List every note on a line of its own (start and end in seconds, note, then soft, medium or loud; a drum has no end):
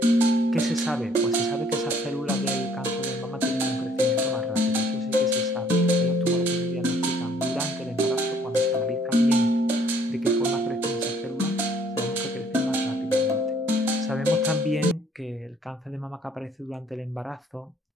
0.02 0.40 A#3 medium
0.02 maracas medium
0.21 0.77 A5 medium
0.21 maracas medium
0.58 0.96 D5 medium
0.58 maracas medium
0.78 maracas medium
1.15 1.53 F4 medium
1.15 1.72 D5 medium
1.15 maracas medium
1.33 1.90 F5 medium
1.33 maracas medium
1.72 2.10 A#4 medium
1.72 maracas medium
1.90 2.48 D5 medium
1.90 maracas medium
2.29 2.66 G3 medium
2.29 maracas medium
2.47 3.04 F5 medium
2.47 maracas medium
2.85 3.42 A#4 medium
2.85 maracas medium
3.03 maracas medium
3.41 3.80 C4 medium
3.41 3.99 E5 medium
3.41 maracas medium
3.60 4.18 G5 medium
3.60 maracas medium
3.99 4.37 C5 medium
3.99 maracas medium
4.17 4.74 E5 medium
4.17 maracas medium
4.56 4.94 A3 medium
4.56 maracas medium
4.74 5.32 G5 medium
4.74 maracas medium
5.12 5.51 C5 medium
5.12 maracas medium
5.32 maracas medium
5.70 6.08 F3 medium
5.70 6.27 A4 medium
5.70 maracas medium
5.89 6.46 C5 medium
5.89 maracas medium
6.26 6.65 F4 medium
6.26 maracas medium
6.46 maracas medium
6.84 7.22 C4 medium
6.84 maracas medium
7.03 7.60 A#5 medium
7.03 maracas medium
7.41 7.97 E5 medium
7.41 maracas medium
7.60 maracas medium
7.99 8.36 G4 medium
7.99 8.55 E5 medium
7.99 maracas medium
8.18 8.74 G5 medium
8.18 maracas medium
8.55 8.93 C5 medium
8.55 maracas medium
8.74 9.31 E5 medium
9.12 9.50 A#3 medium
9.12 maracas medium
9.31 9.88 A5 medium
9.31 maracas medium
9.69 10.25 D5 medium
9.69 maracas medium
9.88 maracas medium
10.26 10.64 F4 medium
10.26 10.83 D5 medium
10.26 maracas medium
10.45 11.02 F5 medium
10.45 maracas medium
10.83 11.21 A#4 medium
10.83 maracas medium
11.02 11.59 D5 medium
11.02 maracas medium
11.40 11.78 G3 medium
11.40 maracas medium
11.59 12.16 F5 medium
11.59 maracas medium
11.97 12.35 A#4 medium
11.97 maracas medium
12.16 maracas medium
12.55 12.93 C4 medium
12.55 13.12 E5 medium
12.55 maracas medium
12.74 13.31 G5 medium
12.74 maracas medium
13.11 13.49 C5 medium
13.11 maracas medium
13.30 13.87 E5 medium
13.68 14.06 A3 medium
13.68 maracas medium
13.87 14.45 G5 medium
13.87 maracas medium
14.26 14.64 C5 medium
14.26 maracas medium
14.44 maracas medium
14.83 14.91 F3 medium
14.83 14.91 A4 medium
14.83 maracas medium